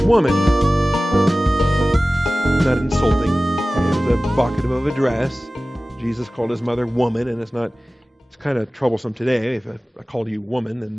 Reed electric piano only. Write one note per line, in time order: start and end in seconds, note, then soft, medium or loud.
0.00 0.24 B3 medium
0.00 0.25 D4 medium
0.00 0.25 F4 medium
0.00 0.25 A#4 medium
0.46 0.90 B3 medium
0.46 0.91 D4 medium
0.46 0.91 F4 medium
0.46 0.91 A#4 medium
1.12 1.56 B3 medium
1.12 1.57 D4 medium
1.12 1.57 F4 medium
1.12 1.57 A#4 medium
1.79 1.94 B3 medium
1.79 1.94 D4 medium
1.79 1.94 F4 medium
1.79 1.95 A#4 medium
2.44 2.88 A3 medium
2.44 2.89 C4 medium
2.44 2.89 D#4 medium
2.44 2.89 G#4 medium
3.11 3.55 A3 medium
3.11 3.55 C4 medium
3.11 3.55 D#4 medium
3.11 3.55 G#4 medium
3.76 4.20 A3 medium
3.76 4.20 C4 medium
3.76 4.21 D#4 medium
3.76 4.21 G#4 loud
4.41 4.57 A3 medium
4.41 4.57 C4 medium
4.41 4.58 D#4 medium
4.41 4.58 G#4 medium
5.07 5.52 A#3 medium
5.07 5.52 D#4 medium
5.07 5.53 E4 medium
5.07 5.53 G4 medium
5.75 6.19 A#3 medium
5.75 6.19 D#4 medium
5.75 6.19 E4 medium
5.75 6.19 G4 medium
6.40 6.84 A#3 loud
6.40 6.85 D#4 medium
6.40 6.85 E4 medium
6.40 6.86 G4 loud
7.06 7.50 A#3 medium
7.06 7.51 D#4 medium
7.06 7.51 E4 medium
7.06 7.51 G4 medium
7.72 8.17 A#3 medium
7.72 8.17 D#4 medium
7.72 8.17 E4 medium
7.72 8.17 A#4 loud
8.39 8.83 A#3 medium
8.39 8.83 D#4 medium
8.39 8.83 E4 medium
8.39 8.84 G4 medium
9.04 9.48 A#3 loud
9.04 9.48 D#4 medium
9.04 9.49 E4 medium
9.04 9.49 G4 loud
9.70 9.85 A#3 medium
9.70 9.86 D#4 medium
9.70 9.86 E4 medium
9.70 9.86 G4 medium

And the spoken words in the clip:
Woman, not insulting, okay, it was a vocative of address. Jesus called his mother woman, and it's not, it's kind of troublesome today. If I, I called you woman, then